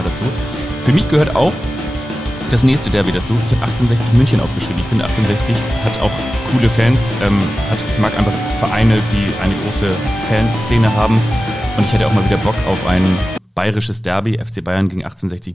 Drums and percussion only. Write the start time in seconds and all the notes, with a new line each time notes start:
0.06 kick, open hi-hat
0.22 snare
0.38 kick, open hi-hat
0.54 snare
0.62 kick
0.70 kick, open hi-hat
0.86 snare
1.01 kick, open hi-hat
1.17 snare
1.24 kick
1.32 kick, open hi-hat
1.47 snare
1.64 kick, open hi-hat
1.79 snare
1.87 kick
1.95 kick, open hi-hat
2.10 snare
2.25 kick, open hi-hat
2.41 snare
2.49 kick
2.57 kick, open hi-hat
2.73 snare
2.89 kick, open hi-hat
3.04 snare
3.13 kick
3.20 kick, open hi-hat
3.37 snare
3.52 kick, open hi-hat
3.68 snare
3.76 kick
3.84 kick, open hi-hat
4.00 snare
4.15 kick, open hi-hat
4.31 snare
4.39 kick
4.46 kick, open hi-hat
4.62 snare
4.78 kick, snare
4.94 floor tom
5.09 kick, crash
5.25 snare
5.40 kick, crash
5.55 snare
5.71 kick, crash
5.87 snare
6.02 kick, crash
6.18 snare
6.33 kick, crash
6.49 snare
6.64 kick, crash
6.80 snare
6.96 kick, crash
7.11 snare
7.26 kick, crash
7.41 snare
7.58 kick, crash
7.74 snare
7.89 kick, crash
8.04 snare
8.20 kick, crash
8.34 snare
8.50 kick, crash
8.66 snare
8.81 kick, crash
8.97 snare
9.13 kick, crash
9.29 snare
9.45 kick, crash
9.61 snare
9.76 kick, crash
9.91 snare
10.07 kick, crash
10.23 snare
10.38 kick, crash
10.54 snare
10.69 kick, crash
10.85 snare
11.02 kick, crash
11.17 snare
11.33 kick, crash
11.48 snare
11.64 kick, crash
11.80 snare
11.95 kick, crash
12.10 snare
12.26 kick, crash
12.42 snare
12.58 kick, crash
12.73 snare
12.89 kick, crash
13.04 snare
13.20 kick, crash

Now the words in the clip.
dazu. Für mich gehört auch das nächste Derby dazu. Ich habe 1860 München aufgeschrieben. Ich finde 1860 hat auch coole Fans. Ähm, hat, ich mag einfach Vereine, die eine große Fanszene haben. Und ich hätte auch mal wieder Bock auf ein bayerisches Derby, FC Bayern gegen 1860